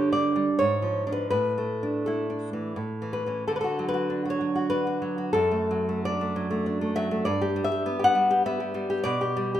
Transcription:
Already playing: G2 D3 D4 G4 C#5
0.12 D4 D5
0.36 G3
0.59 G#2 C#5
0.82 F3
1.07 F3 D4
1.12 B4
1.30 A2 B4
1.58 A3
1.83 D4
2.06 E4 A4
2.30 D4
2.53 E3
2.76 A2
3.02 E3
3.13 B4
3.26 E3 C#4
3.48 D3 A4
3.56 B4
3.61 F#4 A4
3.79 F#3
3.89 B4
3.94 F#4
4.10 D4
4.25 F#4
4.30 C#5
4.41 F#3
4.55 F#4
4.70 D4 B4
4.87 F#4
5.02 F#3
5.18 F#4
5.33 F#2 A4
5.51 A3
5.71 F#3
5.89 A3
6.05 D4 D5
6.21 A3
6.36 F#3
6.51 A3
6.66 D4
6.81 A3
6.96 F#3 E5
7.11 A3
7.25 G2 D5
7.41 G4
7.56 G3
7.64 E5
7.72 G4
7.86 B3
7.99 G4
8.04 F#5
8.15 G3
8.31 G4
8.46 B3 E5
8.60 G4
8.74 G3
8.90 G4
9.04 B2 D5
9.21 G4
9.37 G3
9.55 G4

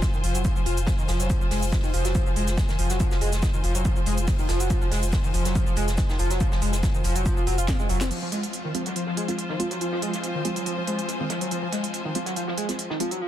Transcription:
Already playing: F4 C5 G#5
0.02 kick, snare, closed hi-hat, shaker
0.13 D#3, shaker
0.23 F1 F3, open hi-hat, shaker
0.35 F1 F#3, closed hi-hat, shaker
0.44 F3, kick, closed hi-hat, shaker
0.56 F1 F3, shaker
0.66 F1 F4, open hi-hat, shaker
0.77 F1, closed hi-hat, shaker
0.87 kick, snare, closed hi-hat, shaker
0.98 D#3, shaker
1.08 F1 F3, snare, open hi-hat, shaker
1.20 F1 F#3, snare, closed hi-hat, shaker
1.30 F3, kick, closed hi-hat, shaker
1.41 F1 F3, shaker
1.51 F1 G#3, snare, open hi-hat
1.63 F1, closed hi-hat, shaker
1.72 kick, snare, closed hi-hat, shaker
1.84 D#3, shaker
1.94 F1 F3, open hi-hat, shaker
2.05 F1 F#3, snare, closed hi-hat, shaker
2.15 F3, kick, closed hi-hat, shaker
2.26 F1 F3, shaker
2.36 F1 G#3, open hi-hat, shaker
2.47 F1, snare, closed hi-hat, shaker
2.57 kick, snare, closed hi-hat, shaker
2.69 D#3, snare, shaker
2.79 F1 F3, open hi-hat, shaker
2.90 F1 F#3, snare, closed hi-hat, shaker
3.00 F3, kick, closed hi-hat, shaker
3.11 F1 F3, snare, shaker
3.21 F1 G#3, open hi-hat, shaker
3.33 F1, snare, closed hi-hat, shaker
3.43 kick, snare, closed hi-hat, shaker
3.54 D#3, shaker
3.64 F1 F3, open hi-hat, shaker
3.75 F1 F#3, closed hi-hat, shaker
3.85 F3, kick, closed hi-hat, shaker
3.96 F1 F3, shaker
4.06 F1 G#3, open hi-hat, shaker
4.18 F1, closed hi-hat, shaker
4.27 kick, snare, closed hi-hat, open hi-hat, shaker
4.39 D#3, shaker
4.49 F1 F3, snare, open hi-hat, shaker
4.60 F1 F#3, closed hi-hat, shaker
4.70 F3, kick, closed hi-hat, shaker
4.81 F1 F3, shaker
4.91 F1 G#3, snare, open hi-hat
5.03 F1, closed hi-hat, shaker
5.12 kick, snare, closed hi-hat, shaker
5.24 D#3, shaker
5.34 F1 F3, open hi-hat, shaker
5.45 F1 F#3, snare, closed hi-hat, shaker
5.55 F3, kick, closed hi-hat, shaker
5.67 F1 F3, shaker
5.77 F1 G#3, open hi-hat, shaker
5.88 F1, snare, closed hi-hat, shaker
5.97 kick, snare, closed hi-hat, shaker
6.09 D#3, snare, shaker
6.19 F1 F3, open hi-hat, shaker
6.30 F1 F#3, snare, closed hi-hat, shaker
6.40 F3, kick, closed hi-hat, shaker
6.52 F1 F3, snare, shaker
6.62 F1 G#3, open hi-hat, shaker
6.73 F1, snare, closed hi-hat, shaker
6.83 kick, snare, closed hi-hat, shaker
6.94 D#3, shaker
7.04 F1 F3, open hi-hat, shaker
7.16 F1 F#3, closed hi-hat, shaker
7.26 F3, kick, closed hi-hat, shaker
7.37 F1 F3, shaker
7.47 F1 F#3, open hi-hat, shaker
7.58 F1 F4, closed hi-hat, shaker
7.68 kick, snare, closed hi-hat, shaker
7.79 G#3, shaker
7.89 F1 F#3, open hi-hat, shaker
8.01 F1 C4, snare, closed hi-hat, shaker
8.11 F3 C4 F4, closed hi-hat, crash, shaker
8.22 F3
8.32 G#3, snare, closed hi-hat, open hi-hat
8.43 closed hi-hat
8.53 C5, closed hi-hat, shaker
8.65 D#3
8.74 F3 G#3 C4 F4, closed hi-hat, shaker
8.86 F#3, snare, closed hi-hat
8.96 F3, closed hi-hat, shaker
9.07 F3, snare
9.17 G#3, closed hi-hat, shaker
9.28 G#3 C4 F4, snare, closed hi-hat
9.38 closed hi-hat, shaker
9.49 D#3 G#5, snare
9.59 F3 G#3 C4 F4, closed hi-hat, shaker
9.71 F#3, snare, closed hi-hat
9.81 F3, closed hi-hat, shaker
9.92 F3, snare
10.02 G#3, closed hi-hat, shaker
10.14 snare, closed hi-hat
10.24 closed hi-hat, shaker
10.35 D#3
10.45 F3 G#3 C4 F4, closed hi-hat, shaker
10.56 F#3, closed hi-hat
10.66 F3, closed hi-hat, shaker
10.78 F3
10.87 G#3, closed hi-hat, shaker
10.99 closed hi-hat
11.08 snare, closed hi-hat, open hi-hat
11.20 D#3 G#3 C4 F4
11.30 F3, snare, closed hi-hat, shaker
11.41 F#3, closed hi-hat
11.51 F3, closed hi-hat, shaker
11.62 F3
11.72 G#3, snare, closed hi-hat, open hi-hat
11.84 closed hi-hat
11.93 closed hi-hat, shaker
12.05 D#3
12.15 F3 G#3 C4 F4, closed hi-hat, shaker
12.26 F#3, snare, closed hi-hat
12.36 F3, closed hi-hat, shaker
12.48 F3, snare
12.57 G#3, closed hi-hat, shaker
12.69 G#3 C4 F4, snare, closed hi-hat
12.79 closed hi-hat, shaker
12.90 D#3, snare
13.00 F3 G#3 C4 F4, closed hi-hat
13.11 F#3, closed hi-hat
13.21 F3

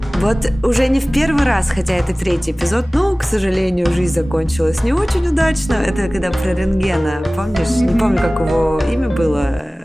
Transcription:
Already playing: G1 G#3 A#3 C4 G#4
0.03 cajon bass
0.13 F#1 C3 D#3 A3, cajon slap
0.45 G#1, cajon slap
0.76 A#1, cajon bass
1.07 D3 F3 A#3, cajon slap
1.26 muted fingered electric bass stroke
1.38 C2, cajon slap
1.69 cajon slap
1.88 cajon bass
1.99 A#1, cajon bass
2.30 cajon bass
2.61 D2, cajon slap
2.93 A#1, cajon bass
3.23 cajon bass
3.54 cajon bass, cajon slap
3.74 muted fingered electric bass stroke
3.84 C2 D3 G3 G#3 C4, cajon slap
4.04 cajon slap
4.46 D2, cajon slap
4.77 A#1, cajon bass
4.97 cajon bass
5.08 C2, cajon slap
5.40 G1 D3 G3 G#3 C4, cajon bass
5.69 G#1 F3 A#3 C4 G4 G#4, cajon bass
6.02 cajon slap
6.21 muted fingered electric bass stroke
6.31 C2 D#4 C5, cajon slap
6.64 cajon slap
6.83 cajon bass
6.93 D#2 D#4 A#4, cajon bass
7.24 F2 F4 D5, cajon bass
7.55 C2 E3 G#3 A#3 G#4 E5, cajon slap
7.88 F#1, cajon bass
8.17 G#1 D#3 G#3 A#3 G4 G#4 F5, cajon bass
8.47 G4 D#5, cajon bass, cajon slap
8.69 muted fingered electric bass stroke
8.79 C2 F4 D5, cajon slap
9.10 D#3 G3 G#3 A#3 D#4 C5, cajon slap
9.41 A#1, cajon slap

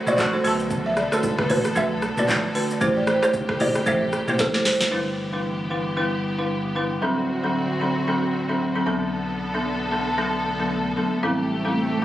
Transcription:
Already playing: D3 C4 F#4
0.07 F#3 A3 D4 F#4 C5 D5, mid tom, low bongo, shaker
0.18 F#3 F#4 A4, kick, clap, high bongo, low conga, shaker
0.33 A3 D4 F#4 A4 C5
0.44 B1 A3 B3 D4 F#4 A4 B4, open hi-hat, shaker
0.60 shaker
0.71 kick, low conga, shaker
0.86 E5
0.97 D5, cross-stick, shaker
1.12 A3 D4 F#4 A4 B4, cross-stick, shaker
1.23 kick, high bongo, shaker
1.39 B4, kick, cross-stick
1.49 A1 A3 D4 F#4 B4, mid tom, open hi-hat, low bongo, shaker
1.65 cross-stick, shaker
1.76 B1 A3 D4 F#4 A4 B4 E5, kick, low conga, shaker
2.02 cross-stick, shaker
2.17 A3 D4 F#4 B4 D5, mid tom, low bongo, shaker
2.28 kick, clap, high bongo, low conga, shaker
2.55 A3 D4 F#4 B4, open hi-hat, shaker
2.70 shaker
2.81 A1 C3 A3 E4 G4 C5, kick, low conga, shaker
2.97 D5
3.07 C5, cross-stick, shaker
3.22 A3 E4 G4 C5, cross-stick, shaker
3.34 kick, high bongo, shaker
3.49 A4, kick, cross-stick
3.60 G1 A3 E4 G4 C5 D5, mid tom, open hi-hat, high bongo, low bongo, shaker
3.75 cross-stick, shaker
3.86 A1 A3 E4 G4 A4 C5 E5, kick, low conga, shaker
4.13 cross-stick, shaker
4.28 A3 E4 G4 C5, mid tom, low bongo, shaker
4.39 A4, kick, snare, high bongo, low conga, shaker
4.54 A3 E4 G4 A4 C5, snare
4.65 F#1 C5, snare, open hi-hat, shaker
4.81 snare, high bongo, shaker
4.91 G1 E3 G3 B3 D4 E4 G4 B4
5.33 G3 D4 E4 B4
5.70 G3 D4 E4 B4
5.97 G3 D4 E4 B4
6.38 G3 D4 E4 B4
6.76 G3 D4 E4 B4
7.02 D1 D3 F#3 C4 D4 F#4 A4
7.44 F#3 C4 D4 A4
7.81 F#3 C4 D4 A4
8.07 F#3 C4 D4 A4
8.49 F#3 C4 D4 A4
8.75 F#3 C4 D4 A4
8.86 B1 D3 F#3 B3 D4 A4
9.13 swell
9.54 F#3 B3 D4 A4
9.91 F#3 B3 D4 A4
10.18 F#3 B3 D4 A4
10.59 F#3 B3 D4 A4
10.97 F#3 B3 D4 A4
11.23 A1 C3 G3 A3 C4 E4 G4 A4
11.65 G3 C4 E4 A4

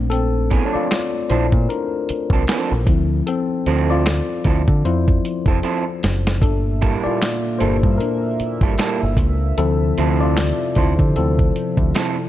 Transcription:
Already playing: A#1 A3 C4 D4
0.10 C4 A4, closed hi-hat
0.51 E3 B3 C#4 G#4, kick, closed hi-hat
0.65 F3 C4 D4 A4 C#5
0.73 F4 D5, muted picked electric bass stroke
0.91 snare, clap, closed hi-hat
1.29 A#1 F3 C4 D4 E4 A4 C5, closed hi-hat
1.52 A#2, kick
1.69 D4 A#4, closed hi-hat
2.09 muted picked electric bass stroke, closed hi-hat
2.30 C2 F3 C4 D4 A4, kick
2.47 F3 C4 D4 A4, snare, clap, closed hi-hat
2.72 A#1
2.87 D2 F3 C4 E4, kick, closed hi-hat
3.27 C4 A4, closed hi-hat
3.66 D2 F3 C4 E4 A4, closed hi-hat
3.90 F4 D5
4.06 snare, clap, closed hi-hat
4.44 D2 F3 C4 E4 A4, kick, closed hi-hat
4.68 D3, kick
4.85 F2 F3 C4 E4 C5, closed hi-hat
5.08 kick
5.25 closed hi-hat
5.46 F1 F3 C4 E4 A4, kick
5.63 F3 C4 E4 A4, closed hi-hat
6.03 F#1, snare, closed hi-hat
6.27 snare
6.41 G1 A#2 A#3 D4 A4 E5, kick, closed hi-hat
6.82 G3 A#3 E4 A4, kick, closed hi-hat
7.04 F4 D5, muted picked electric bass stroke
7.22 snare, clap, closed hi-hat
7.59 G1 G3 A#3 E4 A4 C5, closed hi-hat
7.83 G2, kick
7.98 A#4, closed hi-hat
8.02 D4
8.40 muted picked electric bass stroke, closed hi-hat
8.61 G1 G3 A#3 E4 A4, kick
8.78 G3 A#3 E4 A4, snare, clap, closed hi-hat
9.03 G1
9.17 C#2, kick, closed hi-hat
9.58 D2 C3 F3 C4 E4 A4, closed hi-hat
9.98 D2 F3 C4 E4 A4, closed hi-hat
10.20 F4 D5
10.37 snare, clap, closed hi-hat
10.75 D2 F3 C4 E4 A4 C5, kick, closed hi-hat
10.99 D3, kick
11.16 D2 F3 C4 E4 A4, closed hi-hat
11.39 kick
11.56 closed hi-hat
11.77 D2, kick
11.95 F3 C4 E4 A4, snare, clap, closed hi-hat

